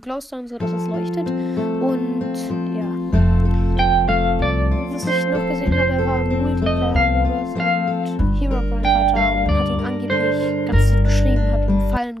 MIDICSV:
0, 0, Header, 1, 4, 480
1, 0, Start_track
1, 0, Tempo, 632244
1, 462, Time_signature, 4, 2, 24, 8
1, 9086, End_track
2, 0, Start_track
2, 0, Title_t, "Clean electric guitar"
2, 0, Program_c, 0, 27
2, 2878, Note_on_c, 0, 79, 72
2, 3099, Note_off_c, 0, 79, 0
2, 3102, Note_on_c, 0, 77, 71
2, 3352, Note_off_c, 0, 77, 0
2, 3357, Note_on_c, 0, 74, 75
2, 3802, Note_off_c, 0, 74, 0
2, 3851, Note_on_c, 0, 72, 69
2, 4334, Note_off_c, 0, 72, 0
2, 4344, Note_on_c, 0, 72, 68
2, 5015, Note_off_c, 0, 72, 0
2, 5059, Note_on_c, 0, 75, 65
2, 5280, Note_off_c, 0, 75, 0
2, 5283, Note_on_c, 0, 77, 73
2, 5725, Note_off_c, 0, 77, 0
2, 5769, Note_on_c, 0, 77, 69
2, 6094, Note_off_c, 0, 77, 0
2, 6716, Note_on_c, 0, 79, 78
2, 6954, Note_off_c, 0, 79, 0
2, 6957, Note_on_c, 0, 77, 72
2, 7199, Note_off_c, 0, 77, 0
2, 7203, Note_on_c, 0, 74, 76
2, 7666, Note_on_c, 0, 72, 68
2, 7689, Note_off_c, 0, 74, 0
2, 8145, Note_off_c, 0, 72, 0
2, 8148, Note_on_c, 0, 70, 59
2, 9086, Note_off_c, 0, 70, 0
2, 9086, End_track
3, 0, Start_track
3, 0, Title_t, "Steel-string acoustic guitar"
3, 0, Program_c, 1, 25
3, 455, Note_on_c, 1, 53, 46
3, 463, Note_on_c, 1, 69, 41
3, 712, Note_on_c, 1, 65, 38
3, 956, Note_on_c, 1, 60, 37
3, 1185, Note_off_c, 1, 69, 0
3, 1189, Note_on_c, 1, 57, 42
3, 1195, Note_on_c, 1, 69, 40
3, 1422, Note_off_c, 1, 65, 0
3, 1431, Note_on_c, 1, 65, 42
3, 1667, Note_off_c, 1, 60, 0
3, 1677, Note_on_c, 1, 60, 41
3, 1887, Note_off_c, 1, 53, 0
3, 1897, Note_on_c, 1, 53, 43
3, 1900, Note_off_c, 1, 69, 0
3, 1903, Note_on_c, 1, 72, 41
3, 2129, Note_off_c, 1, 65, 0
3, 2138, Note_on_c, 1, 65, 39
3, 2353, Note_off_c, 1, 53, 0
3, 2354, Note_off_c, 1, 65, 0
3, 2356, Note_off_c, 1, 72, 0
3, 2360, Note_off_c, 1, 57, 0
3, 2371, Note_on_c, 1, 53, 56
3, 2372, Note_off_c, 1, 60, 0
3, 2380, Note_on_c, 1, 57, 47
3, 2382, Note_on_c, 1, 60, 47
3, 2390, Note_on_c, 1, 65, 46
3, 2395, Note_on_c, 1, 69, 47
3, 2617, Note_off_c, 1, 69, 0
3, 2620, Note_on_c, 1, 69, 48
3, 2866, Note_off_c, 1, 60, 0
3, 2869, Note_on_c, 1, 60, 45
3, 3091, Note_off_c, 1, 57, 0
3, 3094, Note_on_c, 1, 57, 46
3, 3100, Note_off_c, 1, 69, 0
3, 3103, Note_on_c, 1, 69, 50
3, 3570, Note_off_c, 1, 65, 0
3, 3579, Note_on_c, 1, 65, 44
3, 3806, Note_off_c, 1, 53, 0
3, 3812, Note_off_c, 1, 60, 0
3, 3815, Note_on_c, 1, 53, 47
3, 3821, Note_on_c, 1, 60, 42
3, 4049, Note_off_c, 1, 69, 0
3, 4059, Note_on_c, 1, 69, 48
3, 4272, Note_off_c, 1, 53, 0
3, 4272, Note_off_c, 1, 57, 0
3, 4274, Note_off_c, 1, 69, 0
3, 4275, Note_off_c, 1, 65, 0
3, 4292, Note_on_c, 1, 53, 55
3, 4543, Note_on_c, 1, 69, 52
3, 4777, Note_off_c, 1, 60, 0
3, 4786, Note_on_c, 1, 60, 42
3, 5018, Note_off_c, 1, 69, 0
3, 5023, Note_on_c, 1, 57, 45
3, 5027, Note_on_c, 1, 69, 52
3, 5502, Note_on_c, 1, 65, 44
3, 5724, Note_off_c, 1, 53, 0
3, 5732, Note_off_c, 1, 60, 0
3, 5733, Note_on_c, 1, 53, 52
3, 5741, Note_on_c, 1, 60, 51
3, 5968, Note_off_c, 1, 69, 0
3, 5977, Note_on_c, 1, 69, 47
3, 6192, Note_off_c, 1, 53, 0
3, 6194, Note_off_c, 1, 69, 0
3, 6196, Note_off_c, 1, 57, 0
3, 6196, Note_off_c, 1, 65, 0
3, 6216, Note_on_c, 1, 43, 58
3, 6224, Note_off_c, 1, 60, 0
3, 6460, Note_on_c, 1, 70, 49
3, 6707, Note_on_c, 1, 62, 50
3, 6946, Note_on_c, 1, 55, 44
3, 6947, Note_off_c, 1, 70, 0
3, 6950, Note_on_c, 1, 70, 47
3, 7427, Note_off_c, 1, 70, 0
3, 7430, Note_on_c, 1, 70, 50
3, 7667, Note_off_c, 1, 62, 0
3, 7671, Note_on_c, 1, 50, 48
3, 7675, Note_on_c, 1, 62, 46
3, 7906, Note_off_c, 1, 70, 0
3, 7909, Note_on_c, 1, 70, 45
3, 8122, Note_off_c, 1, 62, 0
3, 8134, Note_off_c, 1, 43, 0
3, 8143, Note_on_c, 1, 43, 52
3, 8148, Note_off_c, 1, 50, 0
3, 8389, Note_on_c, 1, 62, 45
3, 8616, Note_off_c, 1, 62, 0
3, 8625, Note_on_c, 1, 62, 44
3, 8863, Note_off_c, 1, 55, 0
3, 8865, Note_off_c, 1, 62, 0
3, 8866, Note_on_c, 1, 55, 45
3, 8878, Note_on_c, 1, 62, 45
3, 9086, Note_off_c, 1, 43, 0
3, 9086, Note_off_c, 1, 55, 0
3, 9086, Note_off_c, 1, 62, 0
3, 9086, Note_off_c, 1, 70, 0
3, 9086, End_track
4, 0, Start_track
4, 0, Title_t, "Upright bass"
4, 0, Program_c, 2, 32
4, 2377, Note_on_c, 2, 29, 72
4, 3312, Note_off_c, 2, 29, 0
4, 3334, Note_on_c, 2, 36, 77
4, 3568, Note_off_c, 2, 36, 0
4, 4303, Note_on_c, 2, 29, 77
4, 5235, Note_off_c, 2, 29, 0
4, 5270, Note_on_c, 2, 36, 72
4, 5497, Note_off_c, 2, 36, 0
4, 6218, Note_on_c, 2, 31, 78
4, 7152, Note_off_c, 2, 31, 0
4, 7180, Note_on_c, 2, 38, 77
4, 7411, Note_off_c, 2, 38, 0
4, 8140, Note_on_c, 2, 31, 75
4, 9072, Note_off_c, 2, 31, 0
4, 9086, End_track
0, 0, End_of_file